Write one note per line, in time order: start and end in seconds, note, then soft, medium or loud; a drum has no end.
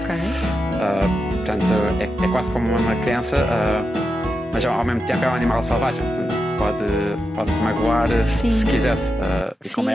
0.00 0.41 E3 medium
0.00 0.43 B3 medium
0.00 0.43 C#4 medium
0.00 0.43 E4 medium
0.13 0.61 C#2 medium
0.13 snare soft
0.13 shaker soft
0.31 0.43 A4 medium
0.31 shaker medium
0.42 0.72 A2 medium
0.42 0.72 E3 medium
0.42 0.72 B3 loud
0.42 0.71 C#4 medium
0.42 0.70 E4 loud
0.42 snare loud
0.42 shaker medium
0.71 0.96 B1 medium
0.71 1.01 B3 soft
0.71 1.02 C#4 medium
0.71 1.01 E4 medium
0.71 0.89 C#5 medium
0.71 shaker soft
1.01 2.44 D2 medium
1.01 1.31 D3 medium
1.01 1.31 F#3 medium
1.01 1.31 A3 medium
1.01 1.31 B3 medium
1.01 1.30 F#4 medium
1.01 1.29 D5 medium
1.01 kick loud
1.01 shaker medium
1.30 1.59 A3 medium
1.30 1.60 B3 medium
1.30 1.60 F#4 medium
1.30 1.59 F#5 medium
1.30 kick medium
1.30 shaker medium
1.49 shaker soft
1.59 1.89 D3 medium
1.59 1.90 F#3 medium
1.59 1.90 A3 medium
1.59 1.89 B3 medium
1.59 1.88 F#4 medium
1.59 1.88 E5 medium
1.59 snare loud
1.59 shaker medium
1.89 2.18 A3 medium
1.89 2.19 B3 soft
1.89 2.19 F#4 medium
1.89 2.06 D5 medium
1.89 kick medium
1.89 shaker soft
2.07 shaker soft
2.18 2.78 F#3 medium
2.18 2.77 A3 medium
2.18 2.79 B3 medium
2.18 2.79 F#4 medium
2.18 2.35 C#5 medium
2.18 kick medium
2.18 shaker medium
2.47 2.72 C#2 loud
2.47 kick medium
2.47 shaker medium
2.66 2.77 B4 medium
2.77 3.02 D2 medium
2.77 3.07 D3 medium
2.77 3.07 F#3 medium
2.77 3.07 A3 loud
2.77 3.06 B3 loud
2.77 3.05 F#4 loud
2.77 snare loud
2.77 shaker medium
3.06 3.31 D2 medium
3.06 3.36 A3 medium
3.06 3.35 B3 medium
3.06 3.36 F#4 medium
3.06 3.23 D5 medium
3.06 shaker soft
3.23 shaker medium
3.35 3.65 E2 medium
3.35 4.79 E2 loud
3.35 3.66 B2 medium
3.35 3.66 E3 medium
3.35 3.65 B3 loud
3.35 3.65 E4 medium
3.35 3.64 F#4 medium
3.35 3.64 B4 loud
3.35 kick loud
3.35 shaker medium
3.65 3.94 E3 soft
3.65 3.94 B3 medium
3.65 3.94 E4 medium
3.65 3.95 F#4 medium
3.65 3.93 F#5 medium
3.65 kick medium
3.65 shaker medium
3.94 4.24 E2 medium
3.94 4.24 B2 medium
3.94 4.24 E3 medium
3.94 4.25 B3 loud
3.94 4.24 E4 loud
3.94 4.23 F#4 loud
3.94 4.22 E5 medium
3.94 snare loud
3.94 shaker medium
4.23 4.52 E3 soft
4.23 4.53 B3 medium
4.23 4.53 E4 medium
4.23 4.54 F#4 medium
4.23 4.41 C#5 medium
4.23 kick medium
4.23 shaker soft
4.42 shaker soft
4.53 5.13 E3 medium
4.53 5.13 B3 medium
4.53 5.14 E4 medium
4.53 5.13 F#4 medium
4.53 4.70 B4 medium
4.53 kick medium
4.53 shaker medium
4.82 5.31 F#2 medium
4.82 snare soft
4.82 shaker medium
5.00 5.11 G#4 medium
5.12 5.42 E2 medium
5.12 5.42 B2 loud
5.12 5.42 E3 loud
5.12 5.42 B3 medium
5.12 5.42 E4 loud
5.12 5.41 F#4 loud
5.12 snare loud
5.12 shaker medium
5.41 5.65 A1 medium
5.41 5.71 E4 medium
5.41 5.71 F#4 medium
5.41 5.58 C#5 medium
5.41 shaker soft
5.45 5.70 E3 medium
5.45 5.71 B3 medium
5.59 shaker medium
5.70 6.84 B1 loud
5.70 6.00 B2 medium
5.70 6.01 E3 medium
5.70 6.01 B3 medium
5.70 6.00 E4 medium
5.70 5.99 F#4 medium
5.70 5.98 B4 medium
5.70 kick loud
5.70 shaker medium
5.99 6.29 B3 soft
5.99 6.29 E4 medium
5.99 6.30 F#4 medium
5.99 6.28 F#5 medium
5.99 kick medium
5.99 shaker medium
6.29 6.59 B2 medium
6.29 6.59 E3 medium
6.29 6.59 B3 loud
6.29 6.59 E4 loud
6.29 6.57 F#4 loud
6.29 6.58 E5 medium
6.29 snare loud
6.29 shaker medium
6.58 6.87 B3 soft
6.58 6.89 E4 medium
6.58 6.88 F#4 medium
6.58 6.75 C#5 medium
6.58 kick loud
6.58 shaker medium
6.76 shaker soft
6.88 7.12 E2 medium
6.88 7.47 E3 medium
6.88 7.47 B3 medium
6.88 7.47 D#4 medium
6.88 7.48 G#4 medium
6.88 7.05 B4 medium
6.88 kick medium
6.88 shaker medium
7.17 7.42 F#2 medium
7.17 snare soft
7.17 shaker medium
7.35 7.46 G#4 medium
7.46 7.71 E2 medium
7.46 7.77 E2 loud
7.46 7.77 B2 medium
7.46 7.77 E3 medium
7.46 7.77 B3 medium
7.46 7.76 D#4 loud
7.46 7.75 G#4 loud
7.46 snare loud
7.46 shaker medium
7.76 8.01 G#1 medium
7.76 8.05 E3 soft
7.76 8.05 B3 medium
7.76 8.06 D#4 medium
7.76 8.06 G#4 medium
7.76 7.93 C#5 medium
7.76 shaker soft
7.94 shaker medium
8.05 9.41 A1 loud
8.05 8.35 A2 medium
8.05 8.35 E3 medium
8.05 8.35 B3 medium
8.05 8.35 C#4 medium
8.05 8.34 A4 loud
8.05 kick loud
8.05 shaker medium
8.35 8.65 B3 medium
8.35 8.65 C#4 medium
8.35 8.65 A4 medium
8.35 kick medium
8.35 shaker medium
8.54 shaker soft
8.64 8.94 A2 medium
8.64 8.95 E3 medium
8.64 8.95 B3 loud
8.64 8.95 C#4 loud
8.64 8.93 A4 loud
8.64 snare loud
8.64 shaker medium
8.94 9.23 B3 soft
8.94 9.23 C#4 medium
8.94 9.24 A4 medium
8.94 kick loud
8.94 shaker soft
9.11 shaker soft
9.23 9.41 E3 medium
9.23 9.41 B3 medium
9.23 9.41 C#4 medium
9.23 9.41 A4 medium
9.23 kick medium
9.23 shaker medium